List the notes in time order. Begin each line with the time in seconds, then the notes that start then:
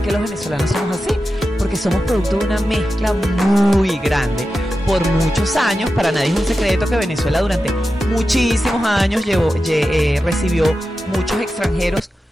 Already playing: G#3 B3 E4
0.10 G#3 B3 E4 G#4, kick, shaker
0.26 shaker
0.43 closed hi-hat, shaker
0.59 G#3 B3 E4 F#4 G#4, kick, cross-stick, shaker
0.76 G#4, cross-stick, clap, shaker
0.92 shaker
1.09 E1 G#4, kick, closed hi-hat, high timbale, shaker
1.25 shaker
1.42 A1 A3 C#4 E4 A4, kick, shaker
1.59 shaker
1.75 closed hi-hat, shaker
1.91 G#1 A3 C#4 E4 A4 B4, kick, shaker
2.08 cross-stick, shaker
2.24 C#5, shaker
2.40 A1 A3 C#4 E4 A4 B4, cross-stick, closed hi-hat, shaker
2.57 shaker
2.74 A1 A3 C#4 E4 A4, kick, shaker
2.90 shaker
3.07 G#4, closed hi-hat, shaker
3.23 A1 A3 C#4 E4 A4, kick, cross-stick, shaker
3.40 cross-stick, clap, shaker
3.56 shaker
3.73 kick, closed hi-hat, shaker
3.89 cross-stick, shaker
4.05 F#1 F#3 A3 C#4 E4 F#4 A4 G#5, kick, shaker
4.22 shaker
4.38 closed hi-hat, shaker
4.55 F#1 A3 C#4 E4 F#4 B4, kick, high timbale, shaker
4.71 cross-stick, shaker
4.88 shaker
5.04 E1 A3 C#4 E4 F#4 C#5, closed hi-hat, shaker
5.21 shaker
5.37 A3 C#4 E4 F#4 A4, kick, shaker
5.54 shaker
5.70 closed hi-hat, shaker
5.87 A3 C#4 E4 F#4 G#4, kick, cross-stick, shaker
6.03 A4, snare, shaker
6.14 snare
6.20 shaker
6.25 snare
6.36 F#1 A4, snare, closed hi-hat, high timbale, shaker
6.47 snare
6.53 shaker
6.58 snare
6.69 B1 A3 B3 D#4 F#4 A4, kick, shaker
6.86 shaker
7.02 closed hi-hat, shaker
7.18 A1 A3 B3 D#4 F#4 B4, kick, shaker
7.35 cross-stick, shaker
7.52 C#5, shaker
7.68 B1 A3 B3 D#4 F#4 B4, cross-stick, closed hi-hat, shaker
7.84 shaker
8.01 B1 A3 B3 D#4 F#4 G#4, kick, shaker
8.17 shaker
8.34 F#4, closed hi-hat, shaker
8.50 B1 A3 B3 D#4 F#4, kick, cross-stick, shaker
8.67 cross-stick, clap, shaker
8.84 shaker
9.00 kick, closed hi-hat, shaker
9.17 cross-stick, shaker
9.33 E2 G#3 B3 E4 G#4, kick, shaker
9.50 shaker
9.66 closed hi-hat, shaker
9.82 C#2 G#3 B3 E4 G#4 A4, kick, high timbale, shaker
9.99 cross-stick, shaker
10.16 shaker
10.32 B1 G#3 B3 E4 G#4 B4, closed hi-hat, shaker
10.48 shaker
10.65 G#3 B3 E4 G#4, kick, shaker
10.81 shaker
10.98 closed hi-hat, shaker
11.14 G#3 B3 E4 F#4 G#4, kick, cross-stick, shaker
11.31 G#4, cross-stick, clap, shaker
11.47 shaker
11.64 E1 G#4, kick, closed hi-hat, high timbale, shaker
11.80 shaker
11.97 shaker